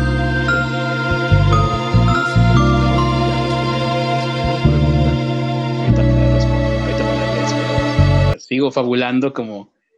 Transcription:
Already playing: C2 C3 A#3 D4 D#4 F4 A#4 C5 F5 G6
0.48 F6
1.10 muted fingered electric bass stroke
1.31 G1
1.53 D#6
1.73 muted fingered electric bass stroke
1.94 A#1
2.08 E6
2.15 F6
2.35 A#1
2.54 C2 C3 A#3 D#4 C5 D6
2.58 F4 D5
2.98 C6
4.44 muted fingered electric bass stroke
4.63 D2 C3 A#3 D#4 F4 D5
5.87 B1 B2 A3 D4 A4 C#5 E5
5.92 E4 C#5
7.77 muted fingered electric bass stroke
7.98 F#1

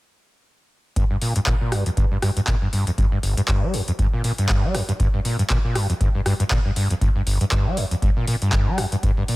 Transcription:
0.96 G2, kick, closed hi-hat
1.11 G2
1.22 A#2, open hi-hat
1.36 G2, closed hi-hat
1.47 A#2, kick, clap, closed hi-hat
1.61 A#2
1.72 G2, cross-stick, open hi-hat
1.86 F2, closed hi-hat
1.97 G2, kick, closed hi-hat
2.12 G2
2.22 G2, cross-stick, open hi-hat
2.37 G2, closed hi-hat
2.47 A#2, kick, clap, closed hi-hat
2.62 G2
2.73 G2, open hi-hat
2.87 F2, closed hi-hat
2.98 G2, kick, closed hi-hat
3.12 G2
3.23 G1, open hi-hat
3.37 G2, closed hi-hat
3.48 G2, kick, clap, closed hi-hat
3.63 G3
3.74 F2, open hi-hat
3.88 F2, closed hi-hat
3.99 G2, kick, closed hi-hat
4.13 A#2
4.24 A#2, open hi-hat
4.38 G2, closed hi-hat
4.49 G2, kick, clap, closed hi-hat
4.63 G3
4.74 F2, cross-stick, open hi-hat
4.89 G2, closed hi-hat
5.00 G2, kick, closed hi-hat
5.14 G2
5.25 A#2, open hi-hat
5.39 G2, closed hi-hat
5.50 A#2, kick, clap, closed hi-hat
5.64 A#2
5.75 G2, cross-stick, open hi-hat
5.89 F2, closed hi-hat
6.01 G2, kick, closed hi-hat
6.15 G2
6.26 G2, cross-stick, open hi-hat
6.40 G2, closed hi-hat
6.51 A#2, kick, clap, closed hi-hat
6.65 G2
6.76 G2, open hi-hat
6.90 F2, closed hi-hat
7.01 G2, kick, closed hi-hat
7.16 G2
7.27 G1, open hi-hat
7.41 G2, closed hi-hat
7.52 G2, kick, clap, closed hi-hat
7.66 G3
7.77 F2, open hi-hat
7.91 F2, closed hi-hat
8.02 G2, kick, closed hi-hat
8.16 A#2
8.27 A#2, open hi-hat
8.42 G2, closed hi-hat
8.53 G2, kick, clap, closed hi-hat
8.67 G3
8.78 F2, cross-stick, open hi-hat
8.92 G2, closed hi-hat
9.03 G2, kick, closed hi-hat
9.17 G2
9.28 A#2, open hi-hat

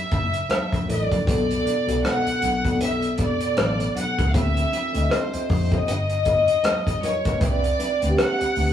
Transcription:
Already playing: E5
0.11 F#1, kick, closed hi-hat, low conga
0.34 closed hi-hat
0.49 cross-stick, closed hi-hat, high conga
0.73 A#1, kick, closed hi-hat
0.87 A1 F#3 E4 A4 A#4 D5, closed hi-hat, high conga
1.11 A#1, kick, closed hi-hat, high conga
1.25 B1 B2 B3 A4 D5, kick, closed hi-hat, muted conga
1.51 closed hi-hat
1.66 closed hi-hat, muted conga
1.87 C2 B2 B3 A4 D5, closed hi-hat
2.04 F#5, cross-stick, closed hi-hat, high conga
2.27 muted fingered electric bass stroke, closed hi-hat
2.42 B1, closed hi-hat, low conga
2.63 B2 B3 A4 D5, kick, closed hi-hat, low conga
2.81 E5, closed hi-hat, muted conga
3.02 closed hi-hat
3.18 D5, kick, closed hi-hat
3.40 closed hi-hat
3.57 A1, cross-stick, closed hi-hat, high conga
3.80 closed hi-hat
3.96 F#5, closed hi-hat, high conga
4.18 C#2, kick, cross-stick, closed hi-hat, high conga
4.29 D3 F5
4.33 D2 C4 F4 E5, kick, closed hi-hat, muted conga
4.57 closed hi-hat
4.72 closed hi-hat, muted conga
4.93 D2 D3 C4 F4 D#5, closed hi-hat
5.02 E5
5.10 C5, cross-stick, closed hi-hat, high conga
5.34 muted fingered electric bass stroke, closed hi-hat
5.49 F2, kick, open hi-hat
5.71 D3 C4 F4 D#5 E5, kick, closed hi-hat
5.87 G1, closed hi-hat, muted conga
6.09 closed hi-hat
6.25 kick, closed hi-hat
6.48 closed hi-hat
6.63 cross-stick, closed hi-hat, high conga
6.87 kick, closed hi-hat
7.02 G3 F4 A#4 B4 C#5 D#5, closed hi-hat, high conga
7.25 kick, cross-stick, closed hi-hat, high conga
7.40 C2 C4 B4 D5 E5, kick, closed hi-hat
7.64 closed hi-hat
7.79 closed hi-hat, muted conga
8.00 D2 C4 B4 D5 F#5, closed hi-hat
8.09 G4
8.17 F#5, cross-stick, closed hi-hat, high conga
8.41 muted fingered electric bass stroke, closed hi-hat
8.56 D2, open hi-hat, low conga

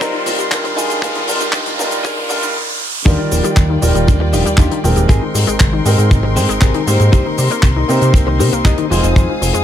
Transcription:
Already playing: C4 A#4 C6, riser
0.00 D3 G3 C4 D#4 F4 A#4 D5, kick, closed hi-hat, shaker
0.13 D#3, shaker
0.26 F3, muted clean electric guitar stroke, open hi-hat, high bongo, high conga, shaker
0.39 G3, closed hi-hat, shaker
0.51 D3 G3 D4 D#4 F4 A#4, kick, clap, closed hi-hat, high bongo, shaker
0.64 D#3, muted clean electric guitar stroke, closed hi-hat, shaker
0.76 F3 G#3 D#4 F4 G#4, open hi-hat, shaker
0.89 G3, closed hi-hat, high bongo, shaker
1.02 D3 G3 D4 D#4 F4 A#4, kick, closed hi-hat, high conga, shaker
1.15 D#3, closed hi-hat, high bongo, shaker
1.27 D3 G3 D4 D#4 F4 A#4, open hi-hat, shaker
1.40 D#3 D#4 F4 G4, closed hi-hat, shaker
1.52 D3 G3 D4 D#4 F4 A#4, kick, clap, closed hi-hat, high bongo, shaker
1.66 D#3, closed hi-hat, high conga, shaker
1.78 D3 G3 D4 D#4 F4 A#4, open hi-hat, high bongo, low conga, shaker
1.91 D#3, closed hi-hat, shaker
2.03 D3 G3 D4 D#4 F4 G#4 A#4, kick, closed hi-hat, shaker
2.17 D#3, high bongo, shaker
2.29 D3 G3 D4 D#4 F4 A#4, muted clean electric guitar stroke, open hi-hat, high conga, shaker
2.42 D#3, closed hi-hat, high bongo, shaker
3.05 D#2 D3 D#3 G3 D4 D#4 F4 G4 A#4 D5 G5, kick, closed hi-hat, shaker
3.19 D#3
3.31 D#1 F3, muted clean electric guitar stroke, open hi-hat, shaker
3.44 G3, muted clean electric guitar stroke, closed hi-hat, shaker
3.56 D#2 D3, muted clean electric guitar stroke, kick, clap, closed hi-hat, shaker
3.70 D#3
3.81 D#1 D#3 F3 G3 F4 A#4 D5, open hi-hat, shaker
3.95 D#1 G3, closed hi-hat, shaker
4.07 D#2 D3, muted clean electric guitar stroke, kick, closed hi-hat, shaker
4.20 D#3, muted clean electric guitar stroke
4.33 D#1 F3 D4 D#4 F4 G4, open hi-hat, shaker
4.46 D#2 G3, closed hi-hat, shaker
4.57 D#2 D3 D4 D#4 F4 G4, kick, clap, closed hi-hat, shaker
4.71 D#3, closed hi-hat
4.83 D#1 F3 G#3 C4 D#4 A#4 G5, open hi-hat, shaker
4.96 D#1 G3, muted clean electric guitar stroke, closed hi-hat, shaker
5.09 G#1 C3 C4 G4 G#4 A#4 G5 C6, kick, closed hi-hat, shaker
5.22 D#3
5.34 G#2 G3, muted clean electric guitar stroke, open hi-hat, shaker
5.47 G#1 G#3, muted clean electric guitar stroke, closed hi-hat, shaker
5.60 G#1 C3, muted clean electric guitar stroke, kick, clap, closed hi-hat, shaker
5.73 D#3
5.85 G#2 G3 G#3 C4 D#4 A#4 G5, open hi-hat, shaker
5.98 G#2 G#3, closed hi-hat, shaker
6.11 G#1 C3, muted clean electric guitar stroke, kick, closed hi-hat, shaker
6.23 D#3, muted clean electric guitar stroke
6.36 G#2 G3 C4 G4 G#4 C5, open hi-hat, shaker
6.49 G#1 G#3, closed hi-hat, shaker
6.61 G#1 C3 C4 G4 G#4 A#4, kick, clap, closed hi-hat, shaker
6.74 D#3, closed hi-hat
6.86 G#2 G3 A#3 C4 D#4 G4 C5, open hi-hat, shaker
7.00 G#2 G#3, muted clean electric guitar stroke, closed hi-hat, shaker
7.12 C2 C3 D#4 G4 A#4 C5, kick, closed hi-hat, shaker
7.26 D#3
7.38 C3 G3, muted clean electric guitar stroke, open hi-hat, shaker
7.50 A#3, muted clean electric guitar stroke, closed hi-hat, shaker
7.63 C2 C3, muted clean electric guitar stroke, kick, clap, closed hi-hat, shaker
7.76 D#3
7.88 C3 G3 A#3 C4 D#4 G4 C5, open hi-hat, shaker
8.01 C3 A#3, closed hi-hat, shaker
8.14 C2 C3, muted clean electric guitar stroke, kick, closed hi-hat, shaker
8.27 D#3, muted clean electric guitar stroke
8.39 C3 G3 D#4 G4 A#4 C5, open hi-hat, shaker
8.53 C2 A#3, closed hi-hat, shaker
8.65 C2 C3 D#4 G4 A#4 D#5, kick, clap, closed hi-hat, shaker
8.78 D#3, closed hi-hat
8.90 F1 F3 G#3 C4 D#4 F4 G#4 C5 F5 D#6, open hi-hat, shaker
9.04 F1 G#3, closed hi-hat, shaker
9.16 F2 C3, kick, closed hi-hat, shaker
9.29 D#3
9.41 F1 F3, muted clean electric guitar stroke, open hi-hat, shaker
9.54 F2 G#3, muted clean electric guitar stroke, closed hi-hat, shaker

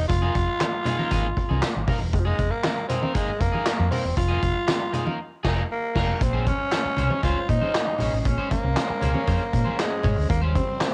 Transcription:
0.08 F1 F4, muted clean electric guitar stroke, kick, closed hi-hat, muted conga
0.22 A#3 D#4 G#4, muted conga
0.35 F1, muted clean electric guitar stroke, kick, closed hi-hat
0.47 muted clean electric guitar stroke
0.60 muted clean electric guitar stroke, snare, clap, closed hi-hat, muted conga, high conga
0.73 muted clean electric guitar stroke
0.85 A#3 D#4 G#4, closed hi-hat, low conga
0.98 A#3 D#4 A#4, high conga
1.10 G#1 A#3 D#4 G#4, kick, closed hi-hat, muted conga
1.25 muted conga
1.36 muted clean electric guitar stroke, kick, closed hi-hat
1.49 C2 A#3 D#4 G#4, high conga
1.62 muted clean electric guitar stroke, snare, clap, closed hi-hat, muted conga
1.76 G#1, muted conga
1.87 A#3 D#4 A#4, kick, open hi-hat, low conga
2.00 E1, muted clean electric guitar stroke
2.13 F1 G#3, muted clean electric guitar stroke, kick, closed hi-hat, muted conga
2.20 F3
2.25 G#3 A#3 D#4 G#4
2.38 F1, muted clean electric guitar stroke, kick, closed hi-hat
2.51 A#3, muted clean electric guitar stroke
2.64 muted clean electric guitar stroke, snare, clap, closed hi-hat, high conga
2.77 muted clean electric guitar stroke, muted conga
2.88 A#3 C4 D#4 G#4, closed hi-hat, low conga
3.02 A#3 D#4 A#4, high conga
3.14 G#3 A#3 D#4 G#4, kick, closed hi-hat
3.28 muted fingered electric bass stroke, muted conga
3.40 F1 A#3, muted clean electric guitar stroke, kick, closed hi-hat
3.52 A#3 D#4 G#4, high conga
3.65 muted clean electric guitar stroke, snare, clap, closed hi-hat, muted conga
3.80 F2, muted conga
3.91 A#3 C4 D#4 A#4, open hi-hat, low conga
4.04 E1, muted clean electric guitar stroke
4.16 F1 F4, muted clean electric guitar stroke, kick, closed hi-hat
4.29 A#3 D#4 G#4, muted conga
4.41 F1, muted clean electric guitar stroke, kick, closed hi-hat
4.55 muted clean electric guitar stroke
4.67 muted clean electric guitar stroke, snare, clap, closed hi-hat, muted conga, high conga
4.80 muted clean electric guitar stroke
4.92 A#3 D#4 G#4, closed hi-hat, low conga
5.05 A#3 D#4 A#4, high conga
5.43 F1 A#3 D#4 G#4, kick, snare, crash
5.72 A#3
5.95 F1 A#3 D#4 A#4, kick, snare, crash
6.20 A#1 G#3 C4 C#4 C5, muted clean electric guitar stroke, kick, closed hi-hat, muted conga
6.33 C#4 G#4 C5, muted conga
6.46 C#4, muted clean electric guitar stroke, kick, closed hi-hat, high conga
6.59 muted clean electric guitar stroke
6.72 muted clean electric guitar stroke, snare, clap, closed hi-hat, high conga
6.84 muted clean electric guitar stroke, muted fingered electric bass stroke
6.97 C2 C#4 G#4 C5, closed hi-hat, low conga
7.10 C#4 G#4 C#5, high conga
7.23 C#2 C#4 F4 G#4 C5, kick, closed hi-hat
7.36 muted conga
7.49 A#2 D#4, muted clean electric guitar stroke, kick, closed hi-hat
7.61 C#4 G#4 C5, high conga
7.74 muted clean electric guitar stroke, snare, clap, closed hi-hat
7.87 muted conga
7.99 A#1 C#4 G#4 C#5, open hi-hat, low conga
8.13 A1, muted clean electric guitar stroke
8.20 D#4, muted conga
8.25 A#1 C#4, muted clean electric guitar stroke, kick, closed hi-hat
8.38 C#4 G#4 C5, muted conga
8.51 A#3, muted clean electric guitar stroke, kick, closed hi-hat, high conga
8.64 C2, muted clean electric guitar stroke
8.76 muted clean electric guitar stroke, snare, clap, closed hi-hat, muted conga, high conga
8.89 muted clean electric guitar stroke, muted fingered electric bass stroke, muted conga
9.01 C#2 C#4 G#4 C5, closed hi-hat, low conga
9.14 C#4 G#4 C#5, high conga
9.26 F2 C#4 G#4 C5, kick, closed hi-hat
9.40 muted conga
9.52 A#2, muted clean electric guitar stroke, kick, closed hi-hat
9.65 C#4 G#4 C5, high conga
9.78 G#3, muted clean electric guitar stroke, snare, clap, closed hi-hat
10.03 G#2 C#4 G#4 C#5, kick, open hi-hat, low conga
10.16 D2, muted clean electric guitar stroke
10.29 D#2 C#3 F3 G3 A#3 C5, muted clean electric guitar stroke, kick, closed hi-hat
10.41 C#4 G4 C5
10.55 C4, muted clean electric guitar stroke, kick, closed hi-hat, high conga
10.67 muted clean electric guitar stroke
10.80 muted clean electric guitar stroke, snare, clap, closed hi-hat, high conga

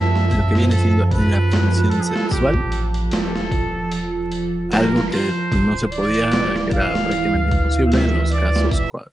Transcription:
Already playing: F#2 F3 E5 A5
0.16 snare
0.31 kick, closed hi-hat
0.55 snare
0.70 A4, closed hi-hat
1.10 B4, kick, closed hi-hat
1.52 snare, closed hi-hat
1.90 A4, closed hi-hat
2.00 G#4
2.06 A4
2.16 snare
2.31 A1 G4, kick, closed hi-hat
2.54 kick
2.72 closed hi-hat
2.94 closed hi-hat
3.10 E1 A4, snare, closed hi-hat
3.36 snare
3.52 kick, closed hi-hat
3.92 closed hi-hat
4.32 closed hi-hat
4.71 A#4, snare, closed hi-hat
4.96 snare
5.12 C5, open hi-hat
5.51 D1 E3, kick, closed hi-hat
5.91 D5, closed hi-hat
6.14 closed hi-hat
6.32 snare, closed hi-hat
6.56 snare
6.71 F5, kick, closed hi-hat
6.95 snare
7.11 closed hi-hat
7.34 D2
7.52 kick, closed hi-hat
7.91 E5, snare, closed hi-hat
8.30 D5, closed hi-hat
8.56 snare
8.71 F1 E5, kick, closed hi-hat

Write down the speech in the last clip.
lo que viene siendo la función sexual. Algo que no se podía, que era prácticamente imposible en los casos